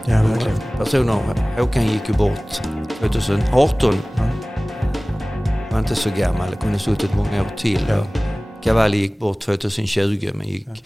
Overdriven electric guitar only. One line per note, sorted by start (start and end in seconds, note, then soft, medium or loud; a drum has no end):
0.09 0.28 F#4 medium
0.09 0.22 C5 medium
0.09 0.21 F5 medium
0.22 muted overdriven electric guitar stroke soft
0.34 0.53 F#4 medium
0.34 0.48 C5 loud
0.34 0.47 F5 medium
0.48 muted overdriven electric guitar stroke soft
0.60 0.75 F#4 medium
0.60 0.73 C5 medium
0.60 0.72 F5 medium
0.73 muted overdriven electric guitar stroke soft
0.85 muted overdriven electric guitar stroke soft
1.11 1.26 F#4 medium
1.11 1.24 C5 medium
1.11 1.23 F5 medium
1.24 muted overdriven electric guitar stroke soft
1.35 1.56 F#4 medium
1.35 1.57 C5 medium
1.35 1.57 F5 loud
1.62 muted overdriven electric guitar stroke soft
1.75 1.85 F#4 medium
1.75 1.86 C5 medium
1.75 1.86 F5 medium
1.86 2.06 F#4 medium
1.86 2.06 C5 medium
1.86 2.06 F5 medium
2.12 muted overdriven electric guitar stroke soft
2.26 2.37 F#4 medium
2.26 2.37 C5 medium
2.26 2.38 F5 medium
2.38 muted overdriven electric guitar stroke soft
2.51 2.63 F#4 medium
2.51 2.63 C5 medium
2.51 2.63 F5 medium
2.64 muted overdriven electric guitar stroke soft
2.77 muted overdriven electric guitar stroke soft
2.89 muted overdriven electric guitar stroke soft
3.03 muted overdriven electric guitar stroke medium
3.15 3.28 F#4 medium
3.15 3.28 C5 medium
3.15 3.27 F5 medium
3.29 3.39 F#4 soft
3.29 3.40 C5 medium
3.29 3.42 F5 medium
3.41 3.59 F#4 medium
3.41 3.54 C5 medium
3.41 3.54 F#5 loud
3.55 muted overdriven electric guitar stroke medium
3.66 muted overdriven electric guitar stroke medium
3.79 3.94 F#4 medium
3.79 3.93 C5 medium
3.79 3.93 F5 medium
4.05 muted overdriven electric guitar stroke soft
4.17 4.36 F#4 medium
4.17 4.31 C5 medium
4.17 4.30 F5 loud
4.31 muted overdriven electric guitar stroke soft
4.42 4.61 F#4 medium
4.42 4.56 C5 medium
4.42 4.55 F5 loud
4.56 muted overdriven electric guitar stroke medium
4.68 4.83 F#4 medium
4.68 4.82 C5 medium
4.68 4.81 F5 medium
4.83 muted overdriven electric guitar stroke medium
4.94 muted overdriven electric guitar stroke medium
5.20 5.35 F#4 medium
5.20 5.33 C5 medium
5.20 5.33 F5 medium
5.34 muted overdriven electric guitar stroke soft
5.46 5.64 F#4 medium
5.46 5.65 C5 medium
5.46 5.65 F5 loud
5.70 muted overdriven electric guitar stroke soft
5.85 5.95 F#4 medium
5.85 5.96 C5 medium
5.85 5.96 F5 medium
5.96 6.15 F#4 medium
5.96 6.15 C5 medium
5.96 6.15 F5 medium
6.22 muted overdriven electric guitar stroke soft
6.35 6.46 F#4 medium
6.35 6.46 C5 medium
6.35 6.47 F5 medium
6.47 muted overdriven electric guitar stroke soft
6.61 6.72 F#4 medium
6.61 6.72 C5 medium
6.61 6.73 F5 medium
6.73 muted overdriven electric guitar stroke soft
6.87 muted overdriven electric guitar stroke soft
6.99 muted overdriven electric guitar stroke soft
7.12 muted overdriven electric guitar stroke soft
7.24 7.38 F#4 medium
7.24 7.37 C5 medium
7.24 7.37 F5 medium
7.38 7.51 F#4 soft
7.38 7.50 C5 medium
7.38 7.50 F5 medium
7.75 7.94 F#4 loud
7.75 7.94 C5 loud
7.75 7.93 F5 loud
8.14 8.32 F#4 loud
8.14 8.32 C5 loud
8.14 8.33 F5 loud
8.66 8.84 F#4 loud
8.66 8.84 C5 loud
8.66 8.84 F5 loud